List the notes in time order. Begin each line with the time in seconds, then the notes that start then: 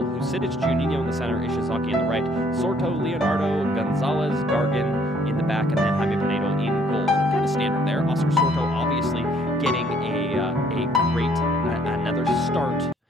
Already playing: E2 B3 G4 D5
0.00 B2
0.20 C#3
0.41 B2
0.62 E2 E5
0.85 G4
1.06 B3
1.27 B2
1.48 G4
1.70 B3
1.92 B2 E5
2.14 G4
2.36 B3
2.57 B2
2.78 C#3
3.00 B2
3.21 G2 D5
3.43 G4
3.64 B3
3.86 D3
4.07 G4
4.30 B3
4.49 D3 C#5
4.72 G4
4.93 B3
5.15 D3
5.36 E3
5.56 D3
5.77 G2 D5
5.99 G4
6.21 B3
6.44 D3
6.67 G4
6.89 B3
7.08 D3 G5
7.33 G4
7.55 B3
7.76 D3
7.97 E3
8.18 D3
8.37 E2 B5
8.60 G#4
8.82 D4
9.03 B2
9.24 G#4
9.47 D4
9.66 B2 C#6
9.89 G#4
10.11 D4
10.33 B2
10.55 C#3
10.77 B2
10.95 B5
10.99 E2
11.21 G#4
11.41 D4
11.63 B2
11.85 G#4
12.06 D4
12.27 B2 G#5
12.49 G#4
12.71 D4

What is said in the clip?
Husidic, Juninho in the center, Ishizaki on the right, Sorto, Leonardo, Gonzalez, Gargan in the back, and then Jaime Penedo in goal. Kind of standard there. Oscar Sorto obviously getting a uh, a great uh, another start,